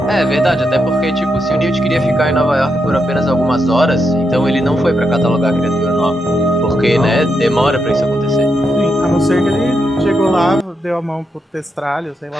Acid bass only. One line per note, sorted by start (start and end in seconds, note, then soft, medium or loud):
0.01 0.38 C2 loud
0.46 0.56 G1 medium
0.76 1.42 C2 medium
1.50 1.87 C2 medium
1.95 2.15 G1 medium
2.24 2.34 F2 medium
2.39 2.76 F1 loud
2.84 2.94 C2 medium
3.13 3.80 F1 medium
3.88 4.25 F1 medium
4.32 4.52 C2 medium
4.62 4.72 A#1 medium
4.77 5.14 F1 loud
5.21 5.31 C2 medium
5.51 6.18 F1 medium
6.25 6.62 F1 medium
6.70 6.90 C2 medium
6.99 7.10 A#1 medium
7.14 7.51 C#2 loud
7.59 7.69 G#1 medium
7.89 8.55 C#2 medium
8.63 9.00 C#2 medium
9.07 9.28 G#1 medium
9.37 9.47 G2 medium
9.52 9.89 C#2 loud
9.97 10.07 G#1 medium
10.26 10.61 C#2 medium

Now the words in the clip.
É verdade, até porque, tipo, se o Newt queria ficar em Nova York por apenas algumas horas, então ele não foi pra catalogar a criatura nova. Porque, Não. né, demora pra isso acontecer. Sim, a não ser que ele chegou lá, deu a mão pro testralho, sei lá